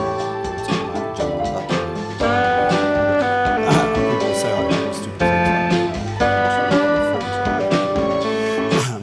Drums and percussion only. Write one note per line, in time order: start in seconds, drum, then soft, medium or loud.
0.18 closed hi-hat medium
0.18 tambourine medium
0.18 muted conga soft
0.30 high conga soft
0.43 kick medium
0.43 closed hi-hat medium
0.43 muted conga soft
0.58 closed hi-hat medium
0.68 snare loud
0.68 closed hi-hat medium
0.68 tambourine loud
0.68 muted conga soft
0.68 high conga medium
0.82 high conga medium
0.94 closed hi-hat medium
0.94 muted conga soft
0.94 high conga medium
0.94 low conga medium
1.18 closed hi-hat medium
1.18 tambourine medium
1.18 muted conga soft
1.18 low conga medium
1.44 kick medium
1.44 closed hi-hat medium
1.44 high conga medium
1.59 snare soft
1.69 snare loud
1.69 closed hi-hat medium
1.69 tambourine loud
1.69 muted conga soft
1.81 low conga medium
1.95 snare soft
1.95 open hi-hat soft
1.95 muted conga soft
1.95 high conga medium
2.09 snare soft
2.18 kick loud
2.18 crash loud
2.18 tambourine medium
2.33 high conga soft
2.44 ride medium
2.44 muted conga soft
2.69 snare loud
2.69 ride medium
2.69 tambourine loud
2.69 high conga medium
2.83 high conga medium
2.95 kick medium
2.95 ride soft
2.95 high conga medium
2.95 low conga medium
3.19 ride medium
3.19 tambourine medium
3.19 muted conga soft
3.19 low conga medium
3.45 kick loud
3.45 ride medium
3.45 high conga medium
3.70 snare loud
3.70 ride medium
3.70 tambourine loud
3.70 muted conga soft
3.83 low conga medium
3.95 kick loud
3.95 snare soft
3.95 open hi-hat medium
3.95 ride medium
3.95 high conga medium
4.09 snare soft
4.20 hi-hat pedal medium
4.20 ride medium
4.20 tambourine medium
4.20 muted conga soft
4.33 high conga soft
4.44 ride medium
4.70 snare loud
4.70 ride medium
4.70 tambourine loud
4.70 muted conga soft
4.70 high conga medium
4.84 high conga medium
4.96 ride medium
4.96 muted conga soft
4.96 high conga medium
4.96 low conga medium
5.19 kick loud
5.19 ride medium
5.19 tambourine medium
5.19 muted conga soft
5.19 low conga medium
5.45 kick loud
5.45 ride medium
5.45 muted conga soft
5.45 high conga medium
5.70 snare loud
5.70 ride medium
5.70 tambourine loud
5.83 low conga medium
5.94 kick medium
5.94 snare soft
5.94 open hi-hat medium
5.94 ride medium
5.94 muted conga soft
5.94 high conga medium
6.08 ride medium
6.20 kick loud
6.20 hi-hat pedal medium
6.20 ride medium
6.20 tambourine medium
6.32 ride soft
6.32 high conga soft
6.45 ride medium
6.69 snare loud
6.69 ride medium
6.69 tambourine loud
6.69 muted conga soft
6.69 high conga medium
6.83 high conga medium
6.95 kick medium
6.95 ride soft
6.95 high conga medium
6.95 low conga medium
7.20 ride medium
7.20 tambourine medium
7.20 muted conga soft
7.20 low conga medium
7.45 kick loud
7.45 ride medium
7.45 muted conga soft
7.45 high conga medium
7.59 snare soft
7.71 snare loud
7.71 ride medium
7.71 tambourine loud
7.71 muted conga soft
7.83 low conga medium
7.96 kick loud
7.96 snare soft
7.96 ride medium
7.96 muted conga soft
7.96 high conga medium
8.09 snare soft
8.21 ride medium
8.21 tambourine medium
8.21 muted conga soft
8.33 high conga soft
8.45 ride medium
8.45 muted conga soft
8.71 snare loud
8.71 ride medium
8.71 tambourine loud
8.71 high conga medium